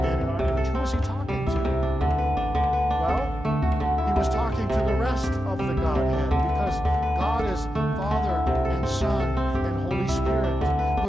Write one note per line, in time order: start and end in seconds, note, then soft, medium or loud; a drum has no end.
0.00 0.18 C2 loud
0.00 0.38 C3 medium
0.00 1.12 A3 medium
0.00 0.27 D4 medium
0.00 1.24 E4 medium
0.00 0.77 F#4 medium
0.00 0.57 A4 medium
0.00 djembe slap soft
0.21 0.38 G2 loud
0.21 djembe tone medium
0.30 djembe slap soft
0.39 0.89 C2 loud
0.39 1.64 C3 medium
0.39 djembe slap soft
0.39 djembe bass medium
0.48 djembe slap medium
0.57 1.89 A4 medium
0.57 djembe slap soft
0.75 2.24 C4 medium
0.93 1.26 G2 loud
0.93 djembe tone medium
0.93 djembe bass medium
1.02 djembe slap medium
1.11 djembe slap soft
1.28 1.45 C3 medium
1.28 2.05 G3 medium
1.28 djembe tone medium
1.47 1.97 C2 loud
1.47 3.03 E4 medium
1.47 djembe bass medium
1.56 djembe slap medium
1.65 2.05 C3 medium
1.65 djembe tone medium
1.74 djembe slap soft
1.83 2.36 D4 medium
1.83 djembe slap soft
2.01 2.34 D2 medium
2.01 2.54 D3 medium
2.01 djembe tone medium
2.01 djembe bass medium
2.10 djembe slap medium
2.18 2.73 B4 medium
2.18 djembe slap soft
2.37 2.53 A1 medium
2.37 2.90 D4 medium
2.37 djembe slap soft
2.37 djembe tone medium
2.46 djembe slap soft
2.54 3.04 D2 loud
2.54 3.79 D3 medium
2.54 djembe slap soft
2.54 djembe bass medium
2.64 djembe slap medium
2.73 3.96 B4 medium
2.73 djembe slap soft
2.90 4.58 D4 medium
3.08 3.42 A1 loud
3.08 4.33 A4 medium
3.08 djembe tone medium
3.08 djembe bass medium
3.17 djembe slap medium
3.27 djembe slap soft
3.45 3.61 D3 medium
3.45 5.44 A3 medium
3.45 djembe tone medium
3.62 4.12 D2 loud
3.62 5.09 F#4 medium
3.62 djembe bass medium
3.72 djembe slap medium
3.80 4.21 D3 medium
3.80 djembe tone medium
3.90 djembe slap soft
3.98 5.55 E4 medium
3.98 djembe slap soft
4.16 4.49 C2 loud
4.16 4.68 C3 medium
4.16 djembe tone medium
4.16 djembe bass medium
4.25 djembe slap medium
4.34 4.87 A4 medium
4.52 4.68 G2 loud
4.52 5.05 C4 medium
4.52 djembe tone medium
4.70 5.20 C2 medium
4.70 5.94 C3 medium
4.70 djembe bass medium
4.80 djembe slap medium
4.88 6.19 A4 medium
4.88 djembe tone medium
5.05 6.55 C4 medium
5.15 djembe slap soft
5.23 5.57 G2 loud
5.23 6.65 G4 medium
5.23 djembe slap soft
5.23 djembe tone medium
5.23 djembe bass medium
5.32 djembe slap medium
5.59 5.76 C3 medium
5.59 6.36 G3 medium
5.59 djembe tone medium
5.69 djembe slap soft
5.77 6.27 C2 loud
5.77 7.34 E4 medium
5.77 djembe slap soft
5.77 djembe bass medium
5.86 djembe slap soft
5.95 6.36 C3 medium
5.95 djembe slap soft
5.95 djembe tone medium
6.13 6.67 D4 medium
6.13 djembe slap soft
6.31 6.64 D2 loud
6.31 6.84 D3 medium
6.31 djembe tone medium
6.31 djembe bass medium
6.40 djembe slap soft
6.49 7.02 B4 medium
6.49 djembe slap soft
6.67 6.84 A1 loud
6.67 7.20 D4 medium
6.67 djembe slap soft
6.67 djembe tone medium
6.76 djembe slap soft
6.85 7.35 D2 medium
6.85 8.10 D3 medium
6.85 djembe slap soft
6.85 djembe bass medium
6.94 djembe slap soft
7.02 8.25 B4 medium
7.02 djembe slap soft
7.02 djembe tone medium
7.21 8.89 D4 medium
7.39 7.72 A1 loud
7.39 8.64 A4 medium
7.39 djembe tone medium
7.39 djembe bass medium
7.48 djembe slap medium
7.58 djembe slap soft
7.75 7.92 D3 medium
7.75 9.75 A3 medium
7.75 djembe tone medium
7.93 8.43 D2 medium
7.93 djembe bass medium
8.02 djembe slap soft
8.11 8.52 D3 medium
8.11 djembe tone medium
8.20 djembe slap soft
8.28 9.85 E4 medium
8.28 djembe slap soft
8.46 8.80 C2 medium
8.46 9.00 C3 medium
8.46 djembe tone medium
8.46 djembe bass medium
8.55 djembe slap soft
8.65 9.19 A4 medium
8.65 djembe slap soft
8.83 8.99 G2 loud
8.83 9.36 C4 medium
8.83 djembe slap soft
8.83 djembe tone medium
8.92 djembe slap soft
9.01 9.50 C2 medium
9.01 10.25 C3 medium
9.01 djembe slap soft
9.01 djembe bass medium
9.10 djembe slap soft
9.19 10.51 A4 medium
9.19 djembe slap soft
9.19 djembe tone medium
9.37 10.85 C4 medium
9.55 9.87 G2 loud
9.55 10.96 G4 medium
9.55 djembe tone medium
9.55 djembe bass medium
9.64 djembe slap soft
9.73 djembe slap soft
9.90 10.07 C3 medium
9.90 10.67 G3 medium
9.90 djembe tone medium
10.08 10.58 C2 medium
10.08 11.05 E4 medium
10.08 djembe bass medium
10.17 djembe slap soft
10.25 10.67 C3 medium
10.25 djembe tone medium
10.35 djembe slap soft
10.43 10.97 D4 medium
10.43 djembe slap soft
10.61 10.95 D2 medium
10.61 11.05 D3 medium
10.61 djembe tone medium
10.61 djembe bass medium
10.70 djembe slap soft
10.79 11.05 B4 medium
10.79 djembe slap soft
10.97 11.05 A1 loud
10.97 11.05 D4 medium
10.97 djembe slap soft
10.97 djembe tone medium